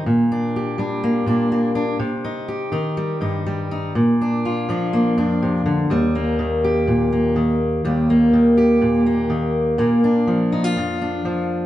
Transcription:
\new Staff \with { instrumentName = "Steel-string acoustic guitar" } { \time 4/4 \key ees \major \tempo 4 = 123 << { r8 d'8 g'8 d'8 bes8 d'8 bes8 d'8 | r8 ees'8 g'8 ees'8 g8 ees'8 g8 ees'8 | r8 d'8 f'8 d'8 bes8 d'4. | g8 bes4 g'4 bes4. |
g8 bes4 g'4 bes4. | bes8 d'4 ees'16 f'8. d'4. | } \\ { bes,4. g4 bes,4. | c4. ees4 g,4. | bes,4. f4 f,8 c8 d8 | ees,4 ees4 bes,4 ees4 |
ees,4 ees4 bes,4 ees4 | bes,4 f4 f,4 f4 | } >> }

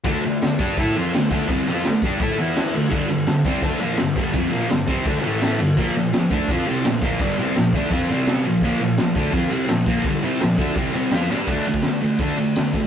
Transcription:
<<
  \new Staff \with { instrumentName = "Distorted electric guitar" } { \clef bass \time 4/4 \key d \minor \tempo 4 = 168 <d a d'>8 <d a>8 <d a>8 <g d' g'>8 <a e' a'>8 <f c' f'>8 <d a>8 <d a d'>8 | <c g c'>8 <f c' f'>8 <d a>8 <g d' g'>8 <a e' a'>8 <e b e'>4 <d a>8 | <g, d g>8 <g, d>8 <g, d>8 <c g c'>8 <d a d'>8 <bes, f bes>8 <g, d>8 <g, d g>8 | <f, c f>8 <bes, f bes>8 <g, d>8 <c g c'>8 <d a d'>8 <a, e a>4 <g, d>8 |
<bes, f bes>8 <bes, f>8 <bes, f>8 <d a d'>8 <f c' f'>8 <c g c'>8 <bes, f>8 <bes, f bes>8 | <g, d g>8 <c g c'>8 <bes, f>8 <d a d'>8 <f c' f'>8 <c g c'>4 <bes, f>8 | <bes, f bes>8 <bes, f>8 <bes, f>8 <d a d'>8 <f c' f'>8 <c g c'>8 <bes, f>8 <bes, f bes>8 | <g, d g>8 <c g c'>8 <bes, f>8 <d a d'>8 <c g c'>8 <c g c'>8 <f c' f'>8 <g d' g'>8 |
<d a d'>8 <d a>8 <d a>8 <d a>8 <d a d'>8 <d a>8 <d a>8 <d a>8 | }
  \new DrumStaff \with { instrumentName = "Drums" } \drummode { \time 4/4 <cymc bd>8 sn8 <cymc sn>8 bd8 <cymc bd>4 <cymc sn>8 bd8 | <cymc bd>8 sn8 <cymc sn>8 bd8 <cymc bd>4 <cymc sn>8 cymc8 | <cymc bd>8 sn8 <cymc sn>8 bd8 <cymc bd>4 <cymc sn>8 bd8 | <cymc bd>8 sn8 <cymc sn>8 bd8 <cymc bd>4 <cymc sn>8 cymc8 |
<cymc bd>8 sn8 <cymc sn>8 bd8 <cymc bd>4 <cymc sn>8 bd8 | <cymc bd>8 sn8 <cymc sn>8 bd8 <cymc bd>4 <cymc sn>4 | <cymc bd>8 sn8 <cymc sn>8 bd8 <cymc bd>4 <cymc sn>8 bd8 | <cymc bd>4 <cymc sn>8 bd8 <cymc bd>4 <cymc sn>8 sn8 |
<cymc bd>8 cymr16 bd16 <cymr sn>8 cymr8 <bd cymr>8 cymr8 <cymr sn>8 <bd cymr>8 | }
>>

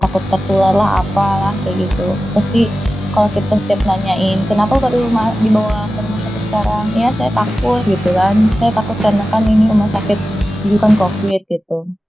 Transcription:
<<
  \new Staff \with { instrumentName = "Clean electric guitar" } { \time 4/4 \key g \mixolydian \tempo 4 = 127 b4 b8 d'8 f'8 d'8 b8 b8 | b4 b8 d'8 f'8 d'8 b8 b8 | e4 e8 cis'8 g'8 cis'8 a8 e8 | e4 e8 cis'8 g'8 cis'8 a8 e8 |
f4 f8 d'8 g'8 d'8 b8 f8 | f4 f8 d'8 g'8 d'8 b8 f8 | }
  \new Staff \with { instrumentName = "Overdriven electric guitar" } { \clef bass \time 4/4 \key g \mixolydian <g, d f g b g'>1~ | <g, d f g b g'>1 | <a, e g cis' g'>1~ | <a, e g cis' g'>1 |
<g, d f g b g'>1~ | <g, d f g b g'>1 | }
  \new Staff \with { instrumentName = "Distorted electric guitar" } { \clef bass \time 4/4 \key g \mixolydian <g, d g>4 <g, d g>4 <g, d g>4 <g, d g>4 | <g, d g>4 <g, d g>4 <g, d g>4 <g, d g>4 | <a, e a>4 <a, e a>4 <a, e a>4 <a, e a>4 | <a, e a>4 <a, e a>4 <a, e a>4 <a, e a>4 |
<g, d g>4 <g, d g>4 <g, d g>4 <g, d g>4 | <g, d g>4 <g, d g>4 <g, d g>4 <g, d g>4 | }
  \new Staff \with { instrumentName = "Picked electric bass" } { \clef bass \time 4/4 \key g \mixolydian g,,8 g,,8 g,,8 g,,8 g,,4 g,,8 g,8 | g,,8 g,,8 g,,8 g,,8 g,,4 g,,8 g,8 | a,,8 a,,8 a,,8 a,,8 a,,4 a,,8 a,8 | a,,8 a,,8 a,,8 a,,8 a,,4 a,,8 a,8 |
g,,8 g,,8 g,,8 g,,8 g,,4 g,,8 g,8 | g,,8 g,,8 g,,8 g,,8 g,,4 g,,8 g,8 | }
  \new DrumStaff \with { instrumentName = "Drums" } \drummode { \time 4/4 <hho bd>8 hho8 hho8 hho8 <hho bd>8 hho8 hho8 hho8 | <hho bd>8 hho8 hho8 hho8 <hho bd>8 hho8 hho8 hho8 | <hho bd>8 hho8 hho8 hho8 <hho bd>8 hho8 hho8 hho8 | <hho bd>8 hho8 hho8 hho8 <hho bd>8 hho8 hho8 sn16 sn16 |
<cymc hho bd>8 hho8 <hho sn>8 hho8 <hho bd>8 hho8 <hho sn>8 hho8 | <hho bd>8 hho8 <hho sn>8 hho8 <hho bd>8 hho8 <hho sn>8 hho8 | }
>>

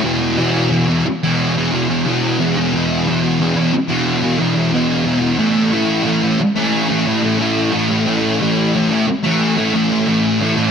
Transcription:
\new Staff \with { instrumentName = "Distorted electric guitar" } { \clef bass \time 4/4 \key e \mixolydian \tempo 4 = 90 <e, b, e>8 <e, b, e>8 <e, b, e>16 <b, e>8 <b, e>8 <b, e>16 <e, b, e>16 <b, e>16 <e, b, e>8 <e, b, e>16 <b, e>16 | <e, b, e>8 <e, b, e>8 <e, b, e>16 <b, e>8 <b, e>8 <b, e>16 <e, b, e>16 <b, e>16 <e, b, e>8 <e, b, e>16 <b, e>16 | <a, e a>8 <a, e a>8 <a, e a>16 <e a>8 <e a>8 <e a>16 <a, e a>16 <e a>16 <a, e a>8 <a, e a>16 <e a>16 | <a, e a>8 <a, e a>8 <a, e a>16 <e a>8 <e a>8 <e a>16 <a, e a>16 <e a>16 <a, e a>8 <a, e a>16 <e a>16 | }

